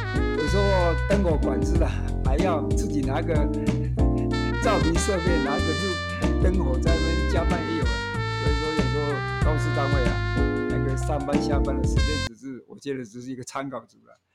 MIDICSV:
0, 0, Header, 1, 6, 480
1, 0, Start_track
1, 0, Tempo, 638298
1, 1324, Time_signature, 4, 2, 24, 8
1, 9228, End_track
2, 0, Start_track
2, 0, Title_t, "Muted trumpet"
2, 0, Program_c, 0, 59
2, 31, Note_on_c, 0, 66, 83
2, 140, Note_on_c, 0, 68, 87
2, 151, Note_off_c, 0, 66, 0
2, 271, Note_off_c, 0, 68, 0
2, 282, Note_on_c, 0, 71, 89
2, 962, Note_off_c, 0, 71, 0
2, 3253, Note_on_c, 0, 69, 88
2, 3378, Note_off_c, 0, 69, 0
2, 3399, Note_on_c, 0, 70, 86
2, 3494, Note_on_c, 0, 72, 98
2, 3505, Note_off_c, 0, 70, 0
2, 3628, Note_off_c, 0, 72, 0
2, 3633, Note_on_c, 0, 70, 84
2, 3676, Note_off_c, 0, 70, 0
2, 3731, Note_on_c, 0, 67, 91
2, 3879, Note_on_c, 0, 69, 88
2, 3890, Note_off_c, 0, 67, 0
2, 3970, Note_on_c, 0, 70, 98
2, 3981, Note_off_c, 0, 69, 0
2, 4115, Note_on_c, 0, 74, 108
2, 4126, Note_off_c, 0, 70, 0
2, 4829, Note_off_c, 0, 74, 0
2, 5171, Note_on_c, 0, 72, 111
2, 5498, Note_on_c, 0, 70, 77
2, 5509, Note_off_c, 0, 72, 0
2, 5560, Note_on_c, 0, 69, 96
2, 5571, Note_off_c, 0, 70, 0
2, 5892, Note_off_c, 0, 69, 0
2, 5899, Note_on_c, 0, 70, 96
2, 6138, Note_on_c, 0, 69, 96
2, 6149, Note_off_c, 0, 70, 0
2, 6856, Note_on_c, 0, 67, 90
2, 6867, Note_off_c, 0, 69, 0
2, 7094, Note_on_c, 0, 65, 89
2, 7105, Note_off_c, 0, 67, 0
2, 8529, Note_off_c, 0, 65, 0
2, 9013, Note_on_c, 0, 72, 114
2, 9228, Note_off_c, 0, 72, 0
2, 9228, End_track
3, 0, Start_track
3, 0, Title_t, "Tine electric piano"
3, 0, Program_c, 1, 4
3, 104, Note_on_c, 1, 59, 66
3, 115, Note_on_c, 1, 62, 62
3, 121, Note_on_c, 1, 65, 61
3, 130, Note_on_c, 1, 68, 73
3, 293, Note_off_c, 1, 59, 0
3, 299, Note_off_c, 1, 62, 0
3, 302, Note_off_c, 1, 65, 0
3, 306, Note_off_c, 1, 68, 0
3, 1064, Note_on_c, 1, 57, 78
3, 1071, Note_on_c, 1, 62, 80
3, 1079, Note_on_c, 1, 63, 76
3, 1087, Note_on_c, 1, 67, 88
3, 1370, Note_off_c, 1, 57, 0
3, 1373, Note_off_c, 1, 62, 0
3, 1377, Note_off_c, 1, 63, 0
3, 1381, Note_off_c, 1, 67, 0
3, 1787, Note_on_c, 1, 57, 71
3, 1797, Note_on_c, 1, 62, 72
3, 1801, Note_on_c, 1, 63, 65
3, 1811, Note_on_c, 1, 67, 85
3, 2475, Note_off_c, 1, 57, 0
3, 2480, Note_off_c, 1, 62, 0
3, 2482, Note_off_c, 1, 63, 0
3, 2487, Note_off_c, 1, 67, 0
3, 2510, Note_on_c, 1, 57, 87
3, 2516, Note_on_c, 1, 62, 80
3, 2527, Note_on_c, 1, 63, 73
3, 2535, Note_on_c, 1, 69, 97
3, 2868, Note_off_c, 1, 57, 0
3, 2872, Note_off_c, 1, 62, 0
3, 2877, Note_off_c, 1, 63, 0
3, 2881, Note_off_c, 1, 69, 0
3, 2989, Note_on_c, 1, 57, 98
3, 2998, Note_on_c, 1, 60, 92
3, 3005, Note_on_c, 1, 62, 88
3, 3015, Note_on_c, 1, 65, 107
3, 3399, Note_off_c, 1, 57, 0
3, 3404, Note_off_c, 1, 60, 0
3, 3408, Note_off_c, 1, 62, 0
3, 3413, Note_off_c, 1, 65, 0
3, 3474, Note_on_c, 1, 57, 77
3, 3480, Note_on_c, 1, 60, 64
3, 3489, Note_on_c, 1, 62, 73
3, 3497, Note_on_c, 1, 67, 75
3, 3658, Note_off_c, 1, 57, 0
3, 3662, Note_off_c, 1, 60, 0
3, 3666, Note_off_c, 1, 62, 0
3, 3670, Note_off_c, 1, 67, 0
3, 3948, Note_on_c, 1, 57, 73
3, 3958, Note_on_c, 1, 60, 69
3, 3967, Note_on_c, 1, 62, 67
3, 3975, Note_on_c, 1, 67, 80
3, 4308, Note_off_c, 1, 57, 0
3, 4312, Note_off_c, 1, 60, 0
3, 4317, Note_off_c, 1, 62, 0
3, 4321, Note_off_c, 1, 67, 0
3, 4671, Note_on_c, 1, 58, 85
3, 4682, Note_on_c, 1, 62, 75
3, 4688, Note_on_c, 1, 63, 79
3, 4697, Note_on_c, 1, 65, 98
3, 5143, Note_off_c, 1, 58, 0
3, 5151, Note_off_c, 1, 62, 0
3, 5152, Note_on_c, 1, 58, 57
3, 5159, Note_off_c, 1, 63, 0
3, 5160, Note_on_c, 1, 62, 56
3, 5168, Note_on_c, 1, 63, 50
3, 5170, Note_off_c, 1, 65, 0
3, 5175, Note_on_c, 1, 67, 63
3, 5837, Note_off_c, 1, 58, 0
3, 5841, Note_off_c, 1, 62, 0
3, 5845, Note_off_c, 1, 63, 0
3, 5849, Note_off_c, 1, 67, 0
3, 7790, Note_on_c, 1, 59, 82
3, 7799, Note_on_c, 1, 62, 80
3, 7807, Note_on_c, 1, 65, 79
3, 7815, Note_on_c, 1, 68, 93
3, 8148, Note_off_c, 1, 59, 0
3, 8153, Note_off_c, 1, 62, 0
3, 8157, Note_off_c, 1, 65, 0
3, 8161, Note_off_c, 1, 68, 0
3, 8282, Note_on_c, 1, 77, 72
3, 8412, Note_off_c, 1, 77, 0
3, 8423, Note_on_c, 1, 78, 71
3, 8513, Note_on_c, 1, 58, 88
3, 8516, Note_off_c, 1, 78, 0
3, 8522, Note_on_c, 1, 62, 83
3, 8524, Note_on_c, 1, 79, 74
3, 8529, Note_on_c, 1, 64, 85
3, 8535, Note_on_c, 1, 69, 97
3, 8653, Note_off_c, 1, 79, 0
3, 8665, Note_on_c, 1, 81, 73
3, 8980, Note_off_c, 1, 81, 0
3, 8998, Note_off_c, 1, 58, 0
3, 9002, Note_off_c, 1, 62, 0
3, 9006, Note_off_c, 1, 64, 0
3, 9009, Note_off_c, 1, 69, 0
3, 9228, End_track
4, 0, Start_track
4, 0, Title_t, "Upright bass"
4, 0, Program_c, 2, 32
4, 0, Note_on_c, 2, 32, 82
4, 335, Note_off_c, 2, 32, 0
4, 355, Note_on_c, 2, 35, 102
4, 815, Note_off_c, 2, 35, 0
4, 835, Note_on_c, 2, 36, 102
4, 1295, Note_off_c, 2, 36, 0
4, 1319, Note_on_c, 2, 29, 112
4, 1777, Note_off_c, 2, 29, 0
4, 1799, Note_on_c, 2, 31, 90
4, 2257, Note_off_c, 2, 31, 0
4, 2280, Note_on_c, 2, 33, 100
4, 2738, Note_off_c, 2, 33, 0
4, 2761, Note_on_c, 2, 35, 105
4, 2990, Note_off_c, 2, 35, 0
4, 2998, Note_on_c, 2, 34, 100
4, 3691, Note_off_c, 2, 34, 0
4, 3720, Note_on_c, 2, 38, 93
4, 4178, Note_off_c, 2, 38, 0
4, 4200, Note_on_c, 2, 41, 93
4, 4657, Note_off_c, 2, 41, 0
4, 4678, Note_on_c, 2, 36, 107
4, 5137, Note_off_c, 2, 36, 0
4, 5163, Note_on_c, 2, 36, 100
4, 5619, Note_off_c, 2, 36, 0
4, 5641, Note_on_c, 2, 31, 94
4, 6098, Note_off_c, 2, 31, 0
4, 6124, Note_on_c, 2, 33, 97
4, 6484, Note_off_c, 2, 33, 0
4, 6604, Note_on_c, 2, 35, 94
4, 7060, Note_off_c, 2, 35, 0
4, 7080, Note_on_c, 2, 34, 106
4, 7538, Note_off_c, 2, 34, 0
4, 7564, Note_on_c, 2, 32, 90
4, 7924, Note_off_c, 2, 32, 0
4, 8043, Note_on_c, 2, 35, 94
4, 8404, Note_off_c, 2, 35, 0
4, 8521, Note_on_c, 2, 36, 93
4, 8978, Note_off_c, 2, 36, 0
4, 8999, Note_on_c, 2, 29, 104
4, 9228, Note_off_c, 2, 29, 0
4, 9228, End_track
5, 0, Start_track
5, 0, Title_t, "Muted upright bass strokes"
5, 6506, Note_on_c, 9, 29, 42
5, 6581, Note_off_c, 9, 29, 0
5, 7942, Note_on_c, 9, 29, 51
5, 8018, Note_off_c, 9, 29, 0
5, 8424, Note_on_c, 9, 29, 47
5, 8499, Note_off_c, 9, 29, 0
5, 9228, End_track
6, 0, Start_track
6, 0, Title_t, "Drums"
6, 117, Note_on_c, 9, 42, 72
6, 119, Note_on_c, 9, 36, 87
6, 192, Note_off_c, 9, 42, 0
6, 194, Note_off_c, 9, 36, 0
6, 258, Note_on_c, 9, 42, 45
6, 334, Note_off_c, 9, 42, 0
6, 359, Note_on_c, 9, 42, 86
6, 434, Note_off_c, 9, 42, 0
6, 503, Note_on_c, 9, 38, 36
6, 503, Note_on_c, 9, 42, 36
6, 579, Note_off_c, 9, 38, 0
6, 579, Note_off_c, 9, 42, 0
6, 603, Note_on_c, 9, 42, 64
6, 678, Note_off_c, 9, 42, 0
6, 737, Note_on_c, 9, 42, 53
6, 813, Note_off_c, 9, 42, 0
6, 832, Note_on_c, 9, 42, 94
6, 846, Note_on_c, 9, 38, 111
6, 908, Note_off_c, 9, 42, 0
6, 921, Note_off_c, 9, 38, 0
6, 966, Note_on_c, 9, 42, 36
6, 981, Note_on_c, 9, 36, 100
6, 1042, Note_off_c, 9, 42, 0
6, 1056, Note_off_c, 9, 36, 0
6, 1073, Note_on_c, 9, 42, 75
6, 1148, Note_off_c, 9, 42, 0
6, 1219, Note_on_c, 9, 42, 51
6, 1220, Note_on_c, 9, 36, 92
6, 1294, Note_off_c, 9, 42, 0
6, 1295, Note_off_c, 9, 36, 0
6, 1318, Note_on_c, 9, 36, 117
6, 1318, Note_on_c, 9, 42, 85
6, 1393, Note_off_c, 9, 36, 0
6, 1393, Note_off_c, 9, 42, 0
6, 1455, Note_on_c, 9, 42, 34
6, 1531, Note_off_c, 9, 42, 0
6, 1565, Note_on_c, 9, 42, 87
6, 1640, Note_off_c, 9, 42, 0
6, 1691, Note_on_c, 9, 42, 54
6, 1697, Note_on_c, 9, 36, 87
6, 1766, Note_off_c, 9, 42, 0
6, 1773, Note_off_c, 9, 36, 0
6, 1794, Note_on_c, 9, 42, 88
6, 1802, Note_on_c, 9, 38, 105
6, 1869, Note_off_c, 9, 42, 0
6, 1877, Note_off_c, 9, 38, 0
6, 2035, Note_on_c, 9, 42, 73
6, 2037, Note_on_c, 9, 36, 80
6, 2111, Note_off_c, 9, 42, 0
6, 2113, Note_off_c, 9, 36, 0
6, 2180, Note_on_c, 9, 42, 51
6, 2255, Note_off_c, 9, 42, 0
6, 2277, Note_on_c, 9, 42, 93
6, 2353, Note_off_c, 9, 42, 0
6, 2423, Note_on_c, 9, 42, 36
6, 2499, Note_off_c, 9, 42, 0
6, 2520, Note_on_c, 9, 36, 92
6, 2524, Note_on_c, 9, 42, 64
6, 2595, Note_off_c, 9, 36, 0
6, 2600, Note_off_c, 9, 42, 0
6, 2661, Note_on_c, 9, 42, 60
6, 2737, Note_off_c, 9, 42, 0
6, 2757, Note_on_c, 9, 42, 100
6, 2770, Note_on_c, 9, 38, 111
6, 2832, Note_off_c, 9, 42, 0
6, 2845, Note_off_c, 9, 38, 0
6, 2895, Note_on_c, 9, 42, 34
6, 2970, Note_off_c, 9, 42, 0
6, 3000, Note_on_c, 9, 42, 75
6, 3001, Note_on_c, 9, 36, 108
6, 3076, Note_off_c, 9, 36, 0
6, 3076, Note_off_c, 9, 42, 0
6, 3143, Note_on_c, 9, 42, 55
6, 3218, Note_off_c, 9, 42, 0
6, 3241, Note_on_c, 9, 42, 84
6, 3316, Note_off_c, 9, 42, 0
6, 3490, Note_on_c, 9, 42, 88
6, 3565, Note_off_c, 9, 42, 0
6, 3616, Note_on_c, 9, 42, 57
6, 3621, Note_on_c, 9, 36, 93
6, 3691, Note_off_c, 9, 42, 0
6, 3696, Note_off_c, 9, 36, 0
6, 3720, Note_on_c, 9, 42, 90
6, 3728, Note_on_c, 9, 38, 111
6, 3795, Note_off_c, 9, 42, 0
6, 3803, Note_off_c, 9, 38, 0
6, 3865, Note_on_c, 9, 42, 37
6, 3941, Note_off_c, 9, 42, 0
6, 3961, Note_on_c, 9, 36, 88
6, 3961, Note_on_c, 9, 42, 71
6, 4036, Note_off_c, 9, 42, 0
6, 4037, Note_off_c, 9, 36, 0
6, 4106, Note_on_c, 9, 42, 50
6, 4181, Note_off_c, 9, 42, 0
6, 4204, Note_on_c, 9, 42, 93
6, 4279, Note_off_c, 9, 42, 0
6, 4348, Note_on_c, 9, 38, 38
6, 4423, Note_off_c, 9, 38, 0
6, 4446, Note_on_c, 9, 42, 63
6, 4521, Note_off_c, 9, 42, 0
6, 4582, Note_on_c, 9, 42, 56
6, 4658, Note_off_c, 9, 42, 0
6, 4679, Note_on_c, 9, 42, 101
6, 4692, Note_on_c, 9, 38, 115
6, 4754, Note_off_c, 9, 42, 0
6, 4767, Note_off_c, 9, 38, 0
6, 4815, Note_on_c, 9, 42, 36
6, 4828, Note_on_c, 9, 36, 104
6, 4890, Note_off_c, 9, 42, 0
6, 4903, Note_off_c, 9, 36, 0
6, 4919, Note_on_c, 9, 42, 71
6, 4994, Note_off_c, 9, 42, 0
6, 5069, Note_on_c, 9, 42, 54
6, 5144, Note_off_c, 9, 42, 0
6, 5163, Note_on_c, 9, 42, 84
6, 5164, Note_on_c, 9, 36, 113
6, 5238, Note_off_c, 9, 42, 0
6, 5239, Note_off_c, 9, 36, 0
6, 5306, Note_on_c, 9, 42, 33
6, 5382, Note_off_c, 9, 42, 0
6, 5408, Note_on_c, 9, 42, 80
6, 5484, Note_off_c, 9, 42, 0
6, 5537, Note_on_c, 9, 42, 51
6, 5543, Note_on_c, 9, 36, 80
6, 5612, Note_off_c, 9, 42, 0
6, 5618, Note_off_c, 9, 36, 0
6, 5640, Note_on_c, 9, 42, 86
6, 5648, Note_on_c, 9, 38, 97
6, 5715, Note_off_c, 9, 42, 0
6, 5723, Note_off_c, 9, 38, 0
6, 5880, Note_on_c, 9, 42, 70
6, 5883, Note_on_c, 9, 36, 88
6, 5955, Note_off_c, 9, 42, 0
6, 5958, Note_off_c, 9, 36, 0
6, 6024, Note_on_c, 9, 42, 44
6, 6099, Note_off_c, 9, 42, 0
6, 6123, Note_on_c, 9, 42, 87
6, 6199, Note_off_c, 9, 42, 0
6, 6267, Note_on_c, 9, 42, 34
6, 6342, Note_off_c, 9, 42, 0
6, 6364, Note_on_c, 9, 36, 90
6, 6367, Note_on_c, 9, 42, 60
6, 6439, Note_off_c, 9, 36, 0
6, 6442, Note_off_c, 9, 42, 0
6, 6499, Note_on_c, 9, 42, 55
6, 6574, Note_off_c, 9, 42, 0
6, 6596, Note_on_c, 9, 42, 90
6, 6609, Note_on_c, 9, 38, 110
6, 6671, Note_off_c, 9, 42, 0
6, 6684, Note_off_c, 9, 38, 0
6, 6733, Note_on_c, 9, 42, 35
6, 6808, Note_off_c, 9, 42, 0
6, 6840, Note_on_c, 9, 42, 77
6, 6915, Note_off_c, 9, 42, 0
6, 6980, Note_on_c, 9, 42, 54
6, 7056, Note_off_c, 9, 42, 0
6, 7079, Note_on_c, 9, 42, 80
6, 7082, Note_on_c, 9, 36, 109
6, 7155, Note_off_c, 9, 42, 0
6, 7157, Note_off_c, 9, 36, 0
6, 7223, Note_on_c, 9, 42, 32
6, 7298, Note_off_c, 9, 42, 0
6, 7329, Note_on_c, 9, 42, 78
6, 7404, Note_off_c, 9, 42, 0
6, 7458, Note_on_c, 9, 42, 55
6, 7463, Note_on_c, 9, 36, 87
6, 7533, Note_off_c, 9, 42, 0
6, 7538, Note_off_c, 9, 36, 0
6, 7558, Note_on_c, 9, 42, 89
6, 7566, Note_on_c, 9, 38, 106
6, 7633, Note_off_c, 9, 42, 0
6, 7642, Note_off_c, 9, 38, 0
6, 7799, Note_on_c, 9, 42, 71
6, 7802, Note_on_c, 9, 36, 87
6, 7874, Note_off_c, 9, 42, 0
6, 7877, Note_off_c, 9, 36, 0
6, 7945, Note_on_c, 9, 42, 46
6, 8020, Note_off_c, 9, 42, 0
6, 8046, Note_on_c, 9, 42, 84
6, 8121, Note_off_c, 9, 42, 0
6, 8187, Note_on_c, 9, 38, 36
6, 8187, Note_on_c, 9, 42, 33
6, 8263, Note_off_c, 9, 38, 0
6, 8263, Note_off_c, 9, 42, 0
6, 8292, Note_on_c, 9, 42, 59
6, 8367, Note_off_c, 9, 42, 0
6, 8425, Note_on_c, 9, 42, 56
6, 8500, Note_off_c, 9, 42, 0
6, 8519, Note_on_c, 9, 42, 96
6, 8533, Note_on_c, 9, 38, 109
6, 8595, Note_off_c, 9, 42, 0
6, 8608, Note_off_c, 9, 38, 0
6, 8653, Note_on_c, 9, 42, 35
6, 8666, Note_on_c, 9, 36, 101
6, 8728, Note_off_c, 9, 42, 0
6, 8742, Note_off_c, 9, 36, 0
6, 8759, Note_on_c, 9, 42, 73
6, 8835, Note_off_c, 9, 42, 0
6, 8902, Note_on_c, 9, 42, 53
6, 8903, Note_on_c, 9, 36, 99
6, 8978, Note_off_c, 9, 36, 0
6, 8978, Note_off_c, 9, 42, 0
6, 8997, Note_on_c, 9, 42, 79
6, 9000, Note_on_c, 9, 36, 110
6, 9072, Note_off_c, 9, 42, 0
6, 9076, Note_off_c, 9, 36, 0
6, 9143, Note_on_c, 9, 42, 31
6, 9218, Note_off_c, 9, 42, 0
6, 9228, End_track
0, 0, End_of_file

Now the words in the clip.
有时候灯火管制了，还要自己拿个。照明设备拿个住灯火在那边加班也有啊，所以说有时候高师单位啊，那个上班下班的时间只是我觉得只是一个参考值了，